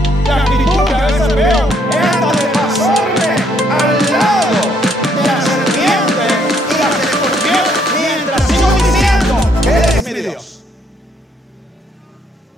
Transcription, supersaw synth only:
X:1
M:4/4
L:1/8
Q:"Swing 16ths" 1/4=144
K:Am
V:1 name="Supersaw synth"
z8 | [A,ABcg]4- [A,ABcg] [A,ABce]3 | [A,ABce]4- [A,ABce] [A,ABcg] [A,ABca]2 | [DAcef]4 [DAcef]4 |
[DAcef]2 [DAcef]2 [DAcef] [DAcef] z2 | [A,ABcg]4- [A,ABcg] [A,ABce]3 |]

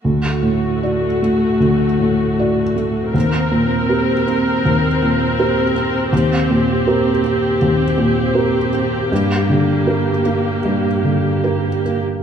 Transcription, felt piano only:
X:1
M:4/4
L:1/8
Q:1/4=79
K:Dphr
V:1 name="Felt piano"
D,, A,, [^Fd] A, D,, A,, [Fd] A, | E,, B,, [GB] C E,, B,, [GB] C | E,, B,, [GB] C E,, B,, [GB] C | G,, D, [GB] B, G,, D, [GB] B, |]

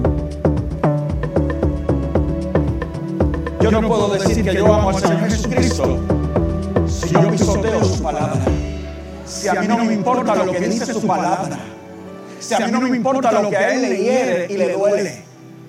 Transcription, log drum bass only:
X:1
M:4/4
L:1/16
Q:1/4=114
K:D
V:1 name="Log drum bass" clef=bass
D,,3 D,,3 D,4 D,,2 D,,2 C,,2 | D,,3 D,,3 D,2 D,,3 E,, z4 | E,,3 E,,3 E,4 E,,2 E,,2 D,,2 | E,,3 E,,3 E,2 E,,3 F,, z4 |
D,,16- | D,,16 |]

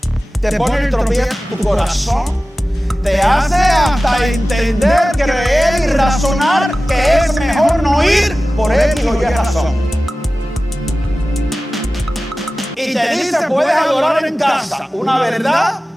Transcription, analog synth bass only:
X:1
M:4/4
L:1/8
Q:1/4=94
K:Bblyd
V:1 name="Analog synth bass" clef=bass
z2 G,,,2 z G,,, G,,, C,, | B,,,2 F,,,2 F,,, G,,,2 B,,, | z2 F,,,2 z F,,, F,,, B,,, | D,,2 A,,,2 A,,, C,,2 D,, |
z2 A,,,2 z A,,, z2 |]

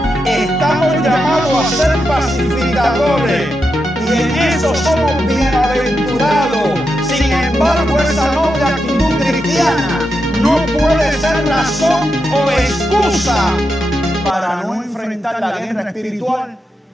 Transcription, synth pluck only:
X:1
M:4/4
L:1/16
Q:1/4=134
K:Db
V:1 name="Synth pluck" clef=bass
B,, D, G, B, G, D, B,, D, G, B, G, D, B,, D, G, B, | D, F, A, D A, F, D, F, A, D A, F, D, F, A, D | B,, E, G, B, G, E, B,, E, G, B, G, E, B,, E, G, B, | C, E, A, C A, E, C, E, A, C A, E, C, E, A, C |
D, F, A, D A, F, D, F, A, D A, F, D, F, A, D | B,, D, F, B, F, D, B,, D, F, B, F, D, B,, D, F, B, | C, E, A, C A, E, C, E, A, C A, E, C, E, A, C | D, F, A, D A, F, D, F, A, D A, F, D, F, A, D |]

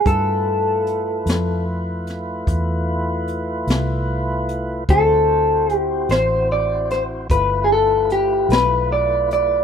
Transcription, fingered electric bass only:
X:1
M:12/8
L:1/8
Q:3/8=50
K:G
V:1 name="Fingered electric bass" clef=bass
G,,3 =F,,3 E,,3 C,,3 | D,,3 A,,,3 G,,,3 B,,,3 |]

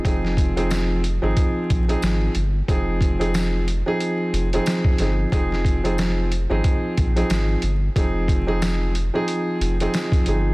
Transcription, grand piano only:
X:1
M:4/4
L:1/16
Q:"Swing 16ths" 1/4=91
K:Fm
V:1 name="Grand piano"
[F,CEA]3 [F,CEA]3 z [F,CEA]4 [F,CEA]3 z2 | [F,CEA]3 [F,CEA]3 z [F,CEA]4 [F,CEA]3 [F,CEA]2 | [F,CEA]3 [F,CEA]3 z [F,CEA]4 [F,CEA]3 z2 | [F,CEA]3 [F,CEA]3 z [F,CEA]4 [F,CEA]3 [F,CEA]2 |]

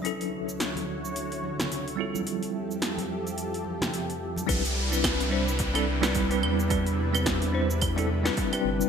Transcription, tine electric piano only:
X:1
M:4/4
L:1/16
Q:"Swing 16ths" 1/4=108
K:Clyd
V:1 name="Tine electric piano"
[F,^CDEA]12- [F,CDEA]2 [G,=CE=FA]2- | [G,CE=FA]16 | [G,CDEB] z2 [G,CDEB]3 [G,CDEc] z2 [G,CDEA] z [G,CDEB]2 [G,CDEB]3 | [G,CDEB] z2 [G,CDEB]3 [G,CDEc] z2 [G,CDEA] z [G,CDEB]2 [G,CDEB]3 |]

